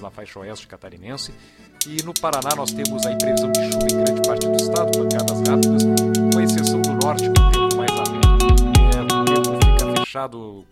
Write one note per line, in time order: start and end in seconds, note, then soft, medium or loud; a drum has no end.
1.81 7.32 A3 medium
1.81 10.04 F#4 medium
1.81 4.56 E5 medium
1.81 closed hi-hat medium
1.99 closed hi-hat medium
2.16 closed hi-hat medium
2.33 closed hi-hat medium
2.42 closed hi-hat soft
2.51 closed hi-hat medium
2.68 closed hi-hat medium
2.85 closed hi-hat medium
3.03 closed hi-hat medium
3.20 closed hi-hat medium
3.37 closed hi-hat medium
3.55 closed hi-hat medium
3.72 closed hi-hat medium
3.81 closed hi-hat soft
3.89 closed hi-hat medium
4.07 closed hi-hat medium
4.24 closed hi-hat medium
4.41 closed hi-hat medium
4.59 7.33 F#5 medium
4.59 closed hi-hat medium
4.76 closed hi-hat medium
4.93 closed hi-hat medium
5.11 closed hi-hat medium
5.19 closed hi-hat soft
5.28 closed hi-hat medium
5.45 closed hi-hat medium
5.63 closed hi-hat medium
5.80 closed hi-hat medium
5.97 closed hi-hat medium
6.15 closed hi-hat medium
6.32 closed hi-hat medium
6.49 closed hi-hat medium
6.58 closed hi-hat soft
6.67 closed hi-hat medium
6.84 closed hi-hat medium
7.01 closed hi-hat medium
7.19 closed hi-hat medium
7.36 10.04 B3 medium
7.36 7.47 F#4 medium
7.36 10.04 D5 medium
7.36 kick loud
7.36 closed hi-hat medium
7.54 7.65 F#4 medium
7.54 closed hi-hat medium
7.71 closed hi-hat medium
7.88 8.05 G#4 medium
7.88 closed hi-hat medium
7.97 closed hi-hat soft
8.05 closed hi-hat medium
8.23 8.34 F#4 medium
8.23 kick loud
8.23 closed hi-hat medium
8.40 8.51 F#4 medium
8.40 closed hi-hat medium
8.49 kick medium
8.58 closed hi-hat medium
8.75 8.91 G#4 loud
8.75 kick loud
8.75 closed hi-hat medium
8.92 closed hi-hat medium
9.10 9.21 F#4 medium
9.10 closed hi-hat medium
9.27 9.38 F#4 medium
9.27 closed hi-hat medium
9.36 closed hi-hat soft
9.44 closed hi-hat medium
9.62 9.78 G#4 medium
9.62 kick medium
9.62 closed hi-hat medium
9.79 closed hi-hat medium
9.96 10.04 F#4 medium
9.96 closed hi-hat medium